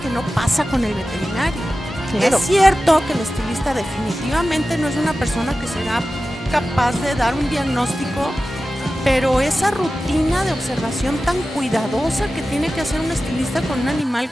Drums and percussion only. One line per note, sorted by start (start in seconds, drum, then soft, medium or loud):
0.26 snare medium
0.26 open hi-hat medium
0.74 kick medium
0.74 open hi-hat soft
1.21 snare loud
1.21 open hi-hat soft
1.46 kick medium
1.70 kick loud
1.70 open hi-hat medium
2.18 snare loud
2.18 open hi-hat medium
2.66 kick loud
2.66 open hi-hat soft
3.13 snare loud
3.13 open hi-hat medium
3.37 kick medium
3.61 kick loud
3.61 open hi-hat medium
4.08 snare loud
4.08 open hi-hat soft
4.32 kick loud
4.56 open hi-hat soft
5.03 snare loud
5.03 open hi-hat medium
5.27 kick medium
5.51 kick loud
5.51 open hi-hat medium
5.98 snare loud
5.98 open hi-hat soft
6.46 kick loud
6.46 open hi-hat soft
6.93 snare loud
6.93 open hi-hat medium
7.17 kick medium
7.40 kick loud
7.40 open hi-hat medium
7.88 snare loud
7.88 open hi-hat medium
8.37 kick medium
8.37 open hi-hat medium
8.85 snare loud
8.85 open hi-hat medium
9.09 kick loud
9.33 kick loud
9.33 open hi-hat medium
9.82 snare medium
10.05 mid tom medium
10.17 floor tom medium
10.29 kick loud
10.29 crash loud
10.29 crash medium
10.53 crash medium
10.77 snare loud
10.77 crash medium
11.00 kick medium
11.00 crash medium
11.24 kick loud
11.24 crash medium
11.48 crash medium
11.71 snare loud
11.71 crash medium
11.95 crash medium
12.19 kick loud
12.19 crash medium
12.43 crash medium
12.66 snare loud
12.66 crash medium
12.90 kick medium
12.90 crash medium
13.14 kick loud
13.14 crash medium
13.39 crash medium
13.62 snare loud
13.62 crash medium
13.87 snare medium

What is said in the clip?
que no pasa con el veterinario. Es cierto que el estilista definitivamente no es una persona que será capaz de dar un diagnóstico, pero esa rutina de observación tan cuidadosa que tiene que hacer un estilista con un animal